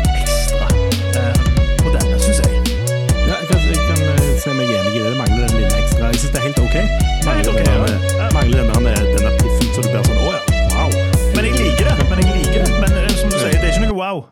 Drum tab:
HH |x-x-x-x-x-x-x---|x-x-x-x-x-x-x---|x-x-x-o---------|x-x-x-x-x-x-x---|
SD |--------o-------|--------o-------|----------------|--------o-------|
BD |o-----o-----ooo-|o-----o-----o---|o-----o---------|o-----o-----o---|

HH |x-x-x-x-x-x-x---|x-x-x-x-x-x-x---|x-x-x-o-x-x-x---|x-x-x-x-x-x-x---|
SD |--------o-------|--------o-------|--------o-----r-|--------o-------|
BD |o-----o-----ooo-|o-----o-----o---|o-----o-----ooo-|o-----o-----o---|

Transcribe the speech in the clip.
ekstra um, på denne, syns jeg. Ja, jeg, kan, jeg kan eh, si meg enig i det. Det mangler den lille ekstra. Jeg syns det er helt OK. Mangler, ok, den, der, ja. Ja. mangler den, der, den der piffen så du blir sånn Å ja, wow! Men jeg liker det. Men- Men, jeg liker det. men uh, som du sier, det er ikke noe wow.